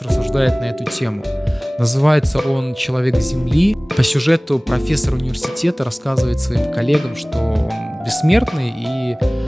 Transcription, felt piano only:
Already playing: D#5
0.08 G3 D4 F#4 E5
0.46 E5
1.23 D5
1.61 D5
2.37 B4
3.13 F3 C4 E4 C5
3.90 A4
4.66 A3 B3 F4
5.41 B4
6.17 C5
6.55 E3 B3 D4 D5
7.24 D#5
7.32 E5
7.70 G5
8.00 F5
8.08 F#5
8.84 E5
9.21 G3 C4 B4 C5

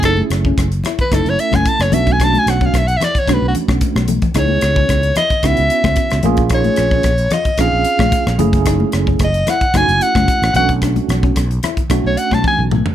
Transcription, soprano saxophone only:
0.05 A4
1.01 B4
1.14 A4
1.29 C#5
1.40 E5
1.55 G#5
1.68 A5
1.82 C#5
1.94 E5
2.12 G#5
2.23 A5
2.39 G#5
2.50 F#5
2.65 F5
2.78 E5
2.87 F#5
2.97 E5
3.04 D5
3.19 C#5
3.33 B4
3.48 F#4
4.39 C#5
5.17 D#5
5.46 E5
6.54 C#5
7.33 D#5
7.60 F5
9.24 D#5
9.50 F#5
9.77 G#5
10.02 F#5
10.56 F#5
12.07 C#5
12.18 F#5
12.34 A5
12.47 G#5

